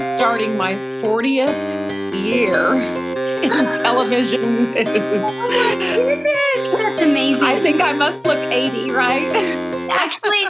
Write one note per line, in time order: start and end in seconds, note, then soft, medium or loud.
0.00 0.37 C3 loud
0.00 0.19 F5 medium
0.19 0.61 C5 medium
0.41 1.14 C3 medium
0.62 0.83 G4 medium
1.05 1.46 A#4 medium
1.47 2.06 G2 loud
1.47 1.88 D#4 medium
1.89 2.30 G4 medium
2.11 3.10 F2 loud
2.32 2.52 C5 medium
2.53 2.94 D#4 medium
2.95 3.36 C5 medium
3.16 3.75 C3 loud
3.37 3.58 A4 medium
3.59 4.00 D#4 medium
3.79 4.79 C3 loud
4.01 4.42 G4 medium
4.43 4.84 A#4 medium
4.85 5.45 C3 loud
4.85 5.27 D#4 medium
5.28 5.69 G4 medium
5.49 6.21 F2 loud
5.70 5.91 C5 medium
5.91 6.32 D#4 medium
6.34 6.75 C5 medium
6.55 7.14 C3 medium
6.77 6.97 A4 medium
6.98 7.38 D#4 medium
7.18 8.18 C3 medium
7.40 7.81 G4 medium
7.82 8.23 A#4 medium
8.25 8.84 C3 medium
8.25 8.65 D#4 medium
8.67 9.08 G4 medium
8.88 9.87 F2 medium
9.09 9.29 C5 medium
9.30 9.71 D#4 medium
9.72 9.98 C5 medium
9.93 9.98 F3 loud